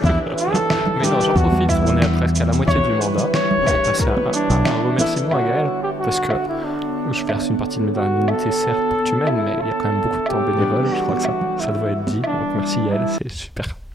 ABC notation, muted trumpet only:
X:1
M:4/4
L:1/16
Q:1/4=91
K:Bm
V:1 name="Muted trumpet"
E2 A4 G2 F2 E4 z2 | c2 B2 c4 B2 D4 E2 | F3 G F3 E D6 z2 | F2 A6 E2 A4 G2- |
G2 F4 E2 z2 D4 E2 |]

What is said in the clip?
Mais non, j'en profite. On est à presque à la moitié du mandat. Ouais, Passer un, un- un remerciement à Gaël parce que je verse une partie de mes indemnités certes pour que tu m'aides, mais il y a quand même beaucoup de temps bénévole. Je crois que ça, ça doit être dit. Donc merci Yael, c'est super.